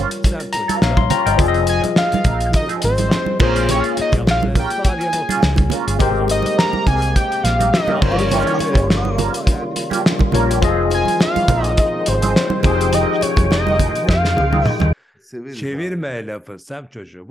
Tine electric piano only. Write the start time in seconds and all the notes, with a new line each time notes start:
Already playing: G3 F4 A#4 C#5
0.53 A#5
0.82 C#5 F5
0.97 C6
1.11 G5 A#5
1.26 D#5 G5
1.37 F3 F4 G#4
1.41 D5
1.48 D#5
3.39 A#3 F4 G#4 C#5
5.99 G#3 G4 A#4 C5
8.01 G3 F4 A#4 C#5
10.33 G3 F4 A#4 C#5
10.61 F3 F4 G#4 D#5
12.63 F3 D#4 G4 G#4